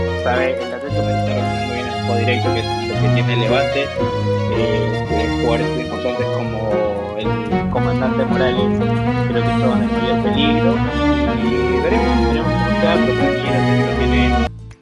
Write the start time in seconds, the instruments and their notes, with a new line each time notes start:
Already playing: cello section F2, violin section A#4
0.08 violin section D#5
0.34 viola section C#4 F4, violin section C#5 F5
0.61 violin section F#5
0.87 double bass section G#1, cello section G#2, violin section C5 F5
1.27 violin section D#5
1.39 viola section C4 F4, violin section G#4 F5
1.79 violin section D#5
1.91 cello section G#2, violin section F5
2.31 violin section F#5
2.43 viola section C4 F4, violin section F4 G#5
2.82 violin section F5
2.94 double bass section B1, cello section B2, violin section F#4 D#5
3.20 violin section B4
3.47 viola section B3 F#4, violin section C#5 F5
3.73 violin section D#5
3.98 double bass section G#1, cello section G#2, viola section B3 F4, violin section B4
4.39 violin section C#5
4.51 double bass section A#1, cello section A#2, viola section G#3 F4, violin section A#4 D5
4.93 violin section F5
5.06 double bass section D#2, cello section D#3, violin section A#4 F5
5.61 viola section F#3 D#4, violin section A#4 D#5
5.88 violin section F#4
6.15 cello section A#2, violin section B4
6.42 violin section A#4
6.71 viola section F#3 D#4, violin section F#4
6.97 violin section G#4
7.24 double bass section A#1, violin section A#3, cello section A#3, viola section A#3
7.51 double bass section F#1, cello section F#3, viola section F#3, violin section F#4
7.77 double bass section B1, viola section B3, cello section B3, violin section B3
8.03 double bass section A#1, cello section A#3, violin section A#3, viola section A#3
8.29 double bass section F#1, cello section F#3, viola section F#3, violin section F#4
8.55 double bass section G#1, viola section G#3, cello section G#3, violin section G#3
8.80 double bass section A#1, violin section A#3, viola section A#3, cello section A#3
9.06 double bass section B1, violin section B3, cello section B3, viola section B3
9.32 double bass section A#1, cello section A#3, violin section A#3, viola section A#3
9.71 double bass section G#1, viola section G#3, cello section G#3, violin section G#3
9.84 double bass section A#1, violin section A#3, cello section A#3, viola section A#3
10.23 double bass section G#1, viola section G#3, violin section G#3, cello section G#3
10.36 double bass section A#1, viola section A#3, cello section A#3, violin section A#3
10.75 double bass section B1, violin section B3, cello section B3, viola section B3
10.87 double bass section D2, viola section D4, cello section D4, violin section D4
11.27 double bass section A#1, viola section A#3, cello section A#3, violin section A#3
11.40 double bass section D#2, cello section A#3, viola section F#4, violin section A#4 F#5
11.66 cello section F#3
11.92 double bass section C#2, cello section B3, viola section F4, violin section G#5
12.18 cello section A#3
12.44 double bass section B1, cello section F#3, viola section D#4, violin section D#5 G#5
12.69 cello section G#3
12.94 double bass section A#1, cello section A#3, viola section F#4, violin section F#5
13.19 cello section C#4
13.45 double bass section B1, cello section B3, viola section G#4, violin section D#5 F#5
13.84 cello section A#3
13.96 double bass section C#2, cello section B3, viola section F#4, violin section D#5 F#5
14.36 cello section A#3